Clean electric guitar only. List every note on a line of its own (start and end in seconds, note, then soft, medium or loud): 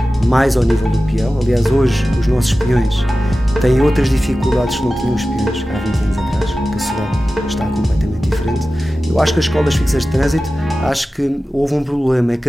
0.00 0.20 G#3 medium
0.00 0.22 C4 medium
0.00 0.23 C#4 medium
0.00 0.24 D#4 medium
1.85 2.94 F#3 medium
1.85 2.96 A#3 medium
1.90 2.97 C4 medium
1.90 2.98 F4 medium
2.96 3.76 F#3 medium
2.96 3.78 A#3 medium
3.01 3.74 C4 medium
3.01 3.79 D#4 medium
3.75 5.65 C4 medium
3.80 5.68 D#4 medium
3.80 5.70 F4 medium
5.67 6.75 C4 medium
5.71 6.77 D#4 medium
5.75 6.80 F4 medium
6.77 7.82 C4 medium
6.77 7.84 D#4 medium
6.85 7.86 F4 medium
9.47 10.56 G#3 medium
9.47 10.58 C#4 medium
9.55 10.60 F4 medium
10.58 10.89 G#3 medium
10.58 10.89 C#4 medium
10.67 10.89 D#4 medium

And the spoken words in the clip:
mais ao nível do peão. Aliás, hoje os nossos peões têm outras dificuldades que não tinham os peões há 20 anos atrás, porque a sociedade está completamente diferente. Eu acho que as escolas fixas de trânsito, acho que houve um problema, é que